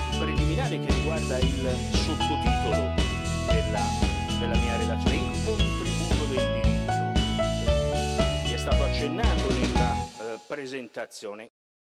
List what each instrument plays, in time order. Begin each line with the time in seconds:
Already playing: steel-string acoustic guitar D3 A3, clean electric guitar D4 G#4
0.09 fingered electric bass D2, steel-string acoustic guitar A3 D4 F#4, hi-hat pedal, open hi-hat
0.35 fingered electric bass D2, steel-string acoustic guitar D3 A3 D4 F#4, clean electric guitar A4, kick, hi-hat pedal, open hi-hat
0.62 fingered electric bass D3, steel-string acoustic guitar A3 D4 F#4, hi-hat pedal, open hi-hat
0.89 fingered electric bass D2, steel-string acoustic guitar D3 A3 D4 F#4, kick, snare, hi-hat pedal, open hi-hat
1.15 fingered electric bass D2, steel-string acoustic guitar A3 D4 F#4, hi-hat pedal, open hi-hat
1.41 fingered electric bass E1, steel-string acoustic guitar E2 B2 E3 G#3 B3 E4, clean electric guitar B4, kick, hi-hat pedal, open hi-hat
1.67 fingered electric bass E1, steel-string acoustic guitar E3 G#3 B3 E4, clean electric guitar A3 F#4, hi-hat pedal, open hi-hat
1.92 fingered electric bass E1, steel-string acoustic guitar E3 G#3 B3 E4, clean electric guitar G#4, kick, snare, hi-hat pedal, open hi-hat
2.19 fingered electric bass E1, steel-string acoustic guitar E3 G#3 B3 E4, upright piano G#5, hi-hat pedal, open hi-hat
2.44 fingered electric bass E1, steel-string acoustic guitar E2 B2 E3 G#3 B3 E4, clean electric guitar G#4, upright piano F#5, kick, hi-hat pedal, open hi-hat
2.70 fingered electric bass E2, steel-string acoustic guitar E3 G#3 B3 E4, upright piano E5, hi-hat pedal, open hi-hat
2.96 fingered electric bass E1, steel-string acoustic guitar E3 G#3 B3 E4, clean electric guitar F#4, kick, snare, hi-hat pedal, open hi-hat
3.23 fingered electric bass E1, steel-string acoustic guitar E3 G#3 B3 E4, hi-hat pedal, open hi-hat
3.48 fingered electric bass E1, steel-string acoustic guitar E2 B2 E3 G#3 B3 E4, clean electric guitar B4, upright piano E5, kick, hi-hat pedal, open hi-hat
3.75 fingered electric bass E1, steel-string acoustic guitar G#3 B3 E4, clean electric guitar A3 F#4, upright piano G#5, hi-hat pedal, open hi-hat
3.79 steel-string acoustic guitar E3
4.02 fingered electric bass E1, steel-string acoustic guitar E3 G#3 B3 E4, clean electric guitar G#4, kick, snare
4.28 fingered electric bass E1, steel-string acoustic guitar E3 G#3 B3 E4, hi-hat pedal, open hi-hat
4.53 fingered electric bass E1, steel-string acoustic guitar E2 B2 E3 G#3 B3 E4, clean electric guitar G#4, kick, hi-hat pedal, open hi-hat
4.79 fingered electric bass E2, steel-string acoustic guitar E3 G#3 B3 E4, hi-hat pedal, open hi-hat
5.05 fingered electric bass E1, steel-string acoustic guitar E3 G#3 B3 E4, clean electric guitar F#4, kick, snare, hi-hat pedal, open hi-hat
5.31 fingered electric bass E1, steel-string acoustic guitar E3 G#3 B3 E4, hi-hat pedal, open hi-hat
5.58 fingered electric bass A1, steel-string acoustic guitar A2 E3 A3 C#4 E4, clean electric guitar C#5, kick, hi-hat pedal, open hi-hat
5.83 fingered electric bass A1, steel-string acoustic guitar A3 C#4 E4, clean electric guitar B3 G#4, hi-hat pedal, open hi-hat
6.10 fingered electric bass A1, steel-string acoustic guitar E3 A3 C#4 E4, clean electric guitar A4, kick, snare, hi-hat pedal, open hi-hat
6.36 fingered electric bass A1, clean electric guitar G#3, steel-string acoustic guitar C#4 E4, upright piano C#5, hi-hat pedal, open hi-hat
6.41 steel-string acoustic guitar A3
6.64 fingered electric bass A1, steel-string acoustic guitar A2 E3 A3 C#4 E4, clean electric guitar F#4, kick, hi-hat pedal, open hi-hat
6.88 fingered electric bass A2, steel-string acoustic guitar A3 C#4 E4, upright piano F#5, hi-hat pedal, open hi-hat
7.15 fingered electric bass A1, steel-string acoustic guitar E3 A3 C#4 E4, kick, snare, hi-hat pedal, open hi-hat
7.39 fingered electric bass A1, steel-string acoustic guitar E4, upright piano E5, hi-hat pedal
7.43 steel-string acoustic guitar A3 C#4, open hi-hat
7.66 fingered electric bass D2, steel-string acoustic guitar D3 A3 D4 F#4, clean electric guitar A4, upright piano D5, kick, hi-hat pedal, open hi-hat
7.92 fingered electric bass D2, steel-string acoustic guitar D4 F#4, upright piano F#5, hi-hat pedal, open hi-hat
7.96 steel-string acoustic guitar A3
8.18 fingered electric bass D2, steel-string acoustic guitar D3 A3 D4, clean electric guitar G#4, upright piano E5, kick, snare, hi-hat pedal, open hi-hat
8.22 steel-string acoustic guitar F#4
8.45 fingered electric bass D2, steel-string acoustic guitar A3 D4 F#4, hi-hat pedal, open hi-hat
8.71 fingered electric bass B1, steel-string acoustic guitar B2 F#3 B3 D#4 F#4, clean electric guitar G#4, upright piano D#5, kick, hi-hat pedal, open hi-hat
8.96 fingered electric bass B2, steel-string acoustic guitar D#4 F#4, hi-hat pedal, open hi-hat
9.01 steel-string acoustic guitar B3
9.23 fingered electric bass B1, steel-string acoustic guitar F#3 B3 D#4 F#4, kick, snare
9.37 snare
9.49 fingered electric bass B1, steel-string acoustic guitar B3 D#4 F#4, snare
9.62 snare
9.75 fingered electric bass E1, steel-string acoustic guitar E2 B2 E3 G#3 B3, upright piano G#5, kick, snare, open hi-hat
9.79 steel-string acoustic guitar G#4